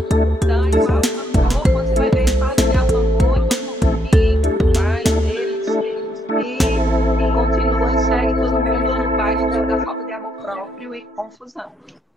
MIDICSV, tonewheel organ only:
0, 0, Header, 1, 2, 480
1, 0, Start_track
1, 0, Key_signature, 0, "minor"
1, 0, Tempo, 618557
1, 1283, Time_signature, 4, 2, 24, 8
1, 8811, End_track
2, 0, Start_track
2, 0, Title_t, "Tonewheel organ"
2, 0, Program_c, 0, 16
2, 79, Note_on_c, 0, 57, 74
2, 81, Note_on_c, 0, 62, 69
2, 83, Note_on_c, 0, 64, 69
2, 85, Note_on_c, 0, 69, 83
2, 183, Note_off_c, 0, 57, 0
2, 184, Note_off_c, 0, 62, 0
2, 185, Note_off_c, 0, 64, 0
2, 186, Note_off_c, 0, 69, 0
2, 560, Note_on_c, 0, 57, 78
2, 562, Note_on_c, 0, 62, 71
2, 564, Note_on_c, 0, 64, 74
2, 566, Note_on_c, 0, 69, 90
2, 663, Note_off_c, 0, 57, 0
2, 664, Note_off_c, 0, 62, 0
2, 665, Note_off_c, 0, 64, 0
2, 666, Note_off_c, 0, 69, 0
2, 1039, Note_on_c, 0, 57, 92
2, 1041, Note_on_c, 0, 62, 80
2, 1043, Note_on_c, 0, 64, 84
2, 1046, Note_on_c, 0, 69, 105
2, 1143, Note_off_c, 0, 57, 0
2, 1144, Note_off_c, 0, 62, 0
2, 1145, Note_off_c, 0, 64, 0
2, 1146, Note_off_c, 0, 69, 0
2, 1519, Note_on_c, 0, 57, 74
2, 1521, Note_on_c, 0, 60, 67
2, 1523, Note_on_c, 0, 64, 69
2, 1526, Note_on_c, 0, 69, 87
2, 1623, Note_off_c, 0, 57, 0
2, 1624, Note_off_c, 0, 60, 0
2, 1625, Note_off_c, 0, 64, 0
2, 1626, Note_off_c, 0, 69, 0
2, 1998, Note_on_c, 0, 57, 75
2, 2000, Note_on_c, 0, 60, 69
2, 2003, Note_on_c, 0, 64, 68
2, 2005, Note_on_c, 0, 69, 83
2, 2102, Note_off_c, 0, 57, 0
2, 2103, Note_off_c, 0, 60, 0
2, 2104, Note_off_c, 0, 64, 0
2, 2105, Note_off_c, 0, 69, 0
2, 2480, Note_on_c, 0, 57, 77
2, 2482, Note_on_c, 0, 60, 72
2, 2484, Note_on_c, 0, 64, 70
2, 2486, Note_on_c, 0, 69, 89
2, 2583, Note_off_c, 0, 57, 0
2, 2584, Note_off_c, 0, 60, 0
2, 2585, Note_off_c, 0, 64, 0
2, 2586, Note_off_c, 0, 69, 0
2, 2959, Note_on_c, 0, 57, 92
2, 2961, Note_on_c, 0, 60, 81
2, 2963, Note_on_c, 0, 64, 79
2, 2965, Note_on_c, 0, 69, 94
2, 3063, Note_off_c, 0, 57, 0
2, 3064, Note_off_c, 0, 60, 0
2, 3064, Note_off_c, 0, 64, 0
2, 3066, Note_off_c, 0, 69, 0
2, 3439, Note_on_c, 0, 57, 73
2, 3440, Note_on_c, 0, 62, 69
2, 3443, Note_on_c, 0, 64, 70
2, 3445, Note_on_c, 0, 69, 82
2, 3542, Note_off_c, 0, 57, 0
2, 3543, Note_off_c, 0, 62, 0
2, 3544, Note_off_c, 0, 64, 0
2, 3546, Note_off_c, 0, 69, 0
2, 3918, Note_on_c, 0, 57, 73
2, 3921, Note_on_c, 0, 62, 70
2, 3923, Note_on_c, 0, 64, 70
2, 3925, Note_on_c, 0, 69, 79
2, 4022, Note_off_c, 0, 57, 0
2, 4023, Note_off_c, 0, 62, 0
2, 4024, Note_off_c, 0, 64, 0
2, 4025, Note_off_c, 0, 69, 0
2, 4399, Note_on_c, 0, 57, 76
2, 4401, Note_on_c, 0, 62, 71
2, 4403, Note_on_c, 0, 64, 72
2, 4405, Note_on_c, 0, 69, 86
2, 4503, Note_off_c, 0, 57, 0
2, 4504, Note_off_c, 0, 62, 0
2, 4505, Note_off_c, 0, 64, 0
2, 4506, Note_off_c, 0, 69, 0
2, 4879, Note_on_c, 0, 57, 92
2, 4881, Note_on_c, 0, 62, 82
2, 4883, Note_on_c, 0, 64, 81
2, 4886, Note_on_c, 0, 69, 98
2, 4983, Note_off_c, 0, 57, 0
2, 4984, Note_off_c, 0, 62, 0
2, 4985, Note_off_c, 0, 64, 0
2, 4986, Note_off_c, 0, 69, 0
2, 5122, Note_on_c, 0, 60, 88
2, 5122, Note_on_c, 0, 64, 78
2, 5122, Note_on_c, 0, 69, 97
2, 7632, Note_off_c, 0, 60, 0
2, 7632, Note_off_c, 0, 64, 0
2, 7632, Note_off_c, 0, 69, 0
2, 8811, End_track
0, 0, End_of_file